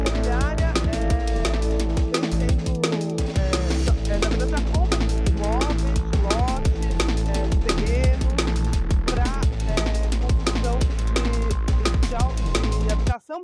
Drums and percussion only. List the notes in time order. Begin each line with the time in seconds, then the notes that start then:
0.06 snare, closed hi-hat
0.15 snare
0.24 closed hi-hat, open hi-hat
0.32 snare, closed hi-hat
0.41 kick, closed hi-hat
0.58 kick, snare, closed hi-hat
0.67 snare
0.76 snare, closed hi-hat
0.84 kick
0.93 snare, closed hi-hat, open hi-hat
1.02 closed hi-hat
1.10 kick, closed hi-hat
1.18 snare
1.27 closed hi-hat, open hi-hat
1.36 snare, closed hi-hat
1.45 snare, closed hi-hat
1.53 snare
1.62 closed hi-hat, open hi-hat
1.71 snare, closed hi-hat
1.80 snare, closed hi-hat
1.88 snare
1.97 kick, snare, closed hi-hat
2.14 snare, closed hi-hat
2.23 snare, closed hi-hat
2.32 open hi-hat
2.40 closed hi-hat
2.49 kick, closed hi-hat
2.58 snare
2.66 kick, closed hi-hat
2.75 closed hi-hat
2.84 snare, closed hi-hat
2.92 snare
3.01 open hi-hat
3.10 closed hi-hat
3.18 kick, snare, closed hi-hat
3.26 snare, closed hi-hat
3.36 kick, closed hi-hat
3.44 snare
3.53 snare, closed hi-hat
3.62 snare
3.70 snare, closed hi-hat, open hi-hat
3.79 snare, closed hi-hat
3.88 kick, closed hi-hat
3.97 snare
4.05 closed hi-hat, open hi-hat
4.14 snare, closed hi-hat
4.22 snare, closed hi-hat
4.31 snare
4.39 closed hi-hat, open hi-hat
4.48 snare, closed hi-hat
4.57 snare, closed hi-hat
4.65 snare
4.74 kick, closed hi-hat
4.84 snare
4.92 snare, closed hi-hat
5.00 snare
5.09 closed hi-hat, open hi-hat
5.18 closed hi-hat
5.26 kick, closed hi-hat
5.36 snare
5.43 closed hi-hat
5.52 closed hi-hat
5.60 snare, closed hi-hat
5.70 snare
5.78 closed hi-hat, open hi-hat
5.86 snare, closed hi-hat
5.96 kick, closed hi-hat
6.13 kick, snare, closed hi-hat
6.22 snare
6.30 snare, closed hi-hat
6.39 kick
6.48 snare, closed hi-hat, open hi-hat
6.57 closed hi-hat
6.65 kick, closed hi-hat
6.74 snare
6.82 closed hi-hat, open hi-hat
6.91 snare, closed hi-hat
7.00 snare, closed hi-hat
7.08 snare
7.17 closed hi-hat, open hi-hat
7.26 snare, closed hi-hat
7.34 snare, closed hi-hat
7.43 snare
7.51 kick, closed hi-hat
7.60 snare
7.69 snare, closed hi-hat
7.77 snare
7.86 closed hi-hat, open hi-hat
7.95 closed hi-hat
8.04 kick, closed hi-hat
8.12 snare
8.21 kick, closed hi-hat
8.30 closed hi-hat
8.38 snare, closed hi-hat
8.47 snare
8.56 closed hi-hat, open hi-hat
8.65 snare, closed hi-hat
8.73 kick, closed hi-hat
8.91 kick, closed hi-hat
9.07 snare, closed hi-hat
9.17 kick
9.25 snare, closed hi-hat, open hi-hat
9.34 closed hi-hat
9.43 kick, closed hi-hat
9.51 snare
9.60 closed hi-hat, open hi-hat
9.69 snare, closed hi-hat
9.77 snare, closed hi-hat
9.85 snare
9.94 closed hi-hat, open hi-hat
10.03 snare, closed hi-hat
10.12 snare, closed hi-hat
10.20 snare
10.29 kick, closed hi-hat
10.38 snare
10.46 snare, closed hi-hat
10.55 snare
10.64 closed hi-hat, open hi-hat
10.73 closed hi-hat
10.81 kick, closed hi-hat
10.89 snare
10.99 closed hi-hat
11.07 closed hi-hat
11.16 snare, closed hi-hat
11.25 snare
11.33 closed hi-hat, open hi-hat
11.42 snare, closed hi-hat
11.51 kick, closed hi-hat
11.68 kick, snare, closed hi-hat
11.78 snare
11.85 snare, closed hi-hat
11.94 kick
12.03 snare, closed hi-hat, open hi-hat
12.11 closed hi-hat
12.19 kick, closed hi-hat
12.29 snare
12.37 closed hi-hat, open hi-hat
12.46 snare, closed hi-hat
12.54 snare, closed hi-hat
12.63 snare
12.71 closed hi-hat, open hi-hat
12.81 snare, closed hi-hat
12.89 snare, closed hi-hat
12.98 snare
13.07 kick, closed hi-hat